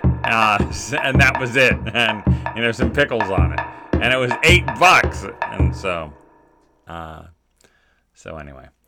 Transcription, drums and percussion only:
0.04 bodhran medium
0.24 bodhran medium
0.42 bodhran medium
0.60 bodhran medium
0.70 bodhran soft
0.98 bodhran medium
1.15 bodhran medium
1.35 bodhran medium
1.71 bodhran medium
1.80 bodhran soft
2.09 bodhran medium
2.27 bodhran medium
2.46 bodhran medium
2.82 bodhran medium
2.92 bodhran soft
3.20 bodhran medium
3.38 bodhran medium
3.58 bodhran medium
3.93 bodhran medium
4.03 bodhran soft
4.31 bodhran medium
4.49 bodhran medium
4.68 bodhran medium
4.86 bodhran medium
5.03 bodhran medium
5.14 bodhran soft
5.42 bodhran medium
5.60 bodhran medium

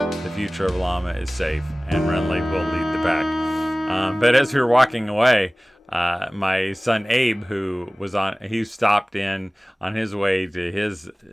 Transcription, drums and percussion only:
0.12 hi-hat pedal medium
0.12 ride medium
0.48 ride soft
0.68 kick soft
0.68 ride medium
1.28 hi-hat pedal soft
1.28 ride medium
1.91 kick soft
1.91 crash soft
2.36 cymbal swell soft

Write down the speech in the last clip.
the future of llama is safe, and Renly will lead the pack. Um, but as we were walking away, uh, my son Abe, who was on, he stopped in on his way to his